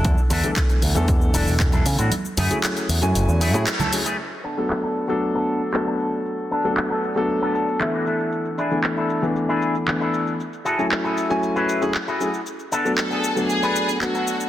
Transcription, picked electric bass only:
0.05 0.15 E2 medium
0.30 0.41 E2 loud
0.82 0.93 D2 loud
0.95 1.30 E2 medium
1.34 1.44 E1 loud
1.47 1.81 E1 loud
1.86 1.96 C#3 loud
1.99 2.09 A2 loud
2.38 2.48 F#2 loud
2.89 2.99 E2 loud
3.03 3.12 F#2 loud
3.15 3.25 F#1 medium
3.28 3.54 E2 loud
3.54 3.64 A2 medium

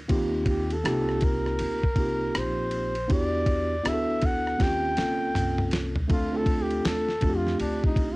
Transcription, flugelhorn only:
0.49 0.74 G4 medium
0.73 1.25 A4 medium
1.24 2.40 A#4 medium
2.38 3.12 C5 medium
3.13 3.90 D5 medium
3.88 4.27 E5 medium
4.26 4.64 F#5 medium
4.63 5.74 G5 loud
6.13 6.39 F4 medium
6.37 6.64 A4 medium
6.62 6.89 G4 medium
6.87 7.38 A4 loud
7.36 7.60 F4 medium
7.61 7.84 D4 medium
7.86 8.14 D#4 medium
8.12 8.16 F4 medium

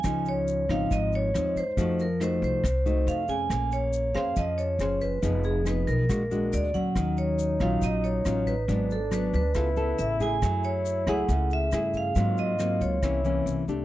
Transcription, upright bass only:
0.04 0.65 C#2 medium
0.69 0.89 G#1 medium
0.91 1.31 G#1 medium
1.35 1.75 D#2 medium
1.77 2.38 F2 medium
2.42 2.62 C2 loud
2.64 3.04 C2 medium
3.07 3.47 F2 medium
3.50 4.11 A#1 medium
4.15 4.35 F2 medium
4.37 4.77 F2 medium
4.79 5.19 F#1 medium
5.22 5.84 F1 medium
5.88 6.09 B1 medium
6.09 6.50 A#1 medium
6.53 6.93 D2 medium
6.96 7.57 D#2 medium
7.60 7.81 A#1 medium
7.82 8.22 A#1 medium
8.26 8.66 A1 medium
8.68 9.30 G#1 loud
9.34 9.55 D2 medium
9.55 9.96 C#2 medium
9.99 10.39 A1 medium
10.42 11.04 F#2 medium
11.07 11.27 C#2 medium
11.29 11.69 C#2 medium
11.72 12.13 G2 medium
12.16 12.77 G#2 medium
12.81 13.02 C#2 medium
13.02 13.43 C2 medium
13.46 13.85 C2 medium

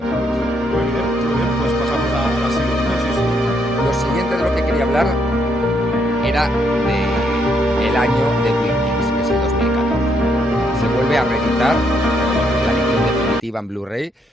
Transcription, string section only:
0.00 5.84 C4 medium
0.00 9.61 G4 medium
0.00 1.77 A#4 medium
0.36 6.66 D5 medium
0.78 4.70 D#5 medium
4.71 9.61 G3 medium
5.22 9.61 D4 medium
6.04 11.46 A#4 medium
9.60 13.40 C4 medium
9.93 13.40 G4 medium
10.09 13.40 D5 medium
10.36 13.40 D#5 medium

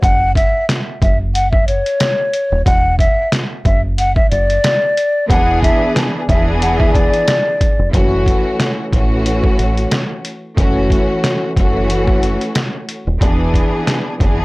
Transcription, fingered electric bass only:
0.03 0.43 F#1 loud
1.02 1.82 F#1 medium
2.52 2.63 D#1 medium
2.66 3.07 E1 loud
3.66 4.17 F#1 loud
4.32 4.57 F#1 medium
5.30 5.70 E1 loud
6.29 7.09 E1 medium
7.79 7.91 F1 medium
7.94 8.34 F#1 loud
8.93 9.45 A1 medium
9.59 9.85 A1 medium
10.58 10.98 F#1 loud
11.57 12.37 F#1 medium
13.07 13.18 D#1 medium
13.22 13.62 E1 loud
14.21 14.44 F#1 loud

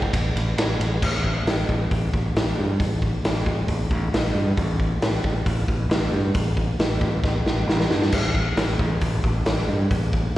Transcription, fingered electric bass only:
0.13 0.32 A1 medium
0.36 0.54 A1 medium
0.57 0.76 A1 medium
0.80 0.98 A1 medium
1.03 1.37 A1 medium
1.45 1.63 A1 medium
1.69 1.86 A1 medium
1.91 2.08 A1 medium
2.14 2.31 A1 medium
2.36 2.53 A1 medium
2.59 2.76 G2 medium
2.80 3.14 A1 medium
3.24 3.41 A1 medium
3.47 3.64 A1 medium
3.69 3.86 A1 medium
3.91 4.08 A1 medium
4.13 4.30 A1 medium
4.34 4.52 G2 medium
4.57 4.92 A1 medium
5.03 5.19 A1 medium
5.24 5.41 A1 medium
5.46 5.63 A1 medium
5.68 5.85 A1 medium
5.89 6.07 A1 medium
6.11 6.29 G2 medium
6.35 6.69 A1 medium
6.79 6.97 A1 medium
7.01 7.19 A1 loud
7.24 7.41 A1 medium
7.46 7.63 A1 medium
7.67 7.85 A1 medium
7.90 8.08 G2 medium
8.13 8.47 A1 medium
8.57 8.75 A1 medium
8.79 8.97 A1 medium
9.01 9.19 A1 loud
9.24 9.41 A1 medium
9.45 9.63 A1 medium
9.68 9.86 G2 medium
9.91 10.25 A1 loud

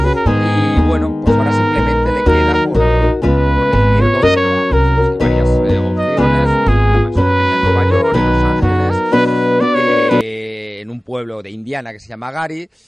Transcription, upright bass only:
0.26 0.58 G#2 medium
0.76 1.09 D#2 medium
1.26 1.59 G#2 medium
1.76 2.08 A#1 medium
2.26 2.58 D#2 medium
2.75 3.06 A#1 loud
3.24 3.56 C#2 medium
3.73 4.05 G#1 loud
4.23 4.54 F#2 medium
4.71 5.03 C2 medium
5.20 5.52 B1 medium
5.69 6.01 F#2 medium
6.18 6.50 C#2 medium
6.66 6.98 G#1 loud
7.15 7.47 F#2 medium
7.63 7.95 F#2 medium
8.12 8.45 B1 medium
8.62 8.95 F#2 medium

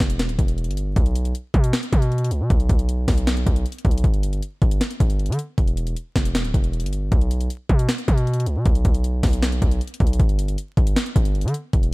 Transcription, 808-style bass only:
0.00 0.30 E1 loud
0.29 0.38 D1 loud
0.39 0.69 E1 loud
0.68 0.95 G1 loud
0.96 1.33 B1 loud
1.54 1.73 B2 loud
1.93 2.32 B2 loud
2.31 2.42 C#2 medium
2.41 2.50 B2 loud
2.50 2.69 B1 loud
2.69 3.06 B1 loud
3.08 3.45 B1 loud
3.46 3.65 B1 loud
3.85 4.03 B1 loud
4.04 4.41 G1 loud
4.62 4.80 G1 loud
5.00 5.31 G1 loud
5.29 5.38 D3 loud
5.58 5.95 E1 loud
6.16 6.46 E1 loud
6.44 6.54 D1 loud
6.54 6.84 E1 loud
6.83 7.10 G1 loud
7.12 7.49 B1 loud
7.69 7.88 B2 loud
8.08 8.48 B2 loud
8.46 8.58 C#2 loud
8.56 8.65 B2 loud
8.66 8.84 B1 loud
8.85 9.22 B1 loud
9.23 9.60 B1 loud
9.62 9.80 B1 loud
10.00 10.19 B1 loud
10.20 10.56 G1 loud
10.77 10.96 G1 loud
11.16 11.46 G1 loud
11.44 11.54 D3 loud
11.73 11.93 E1 loud

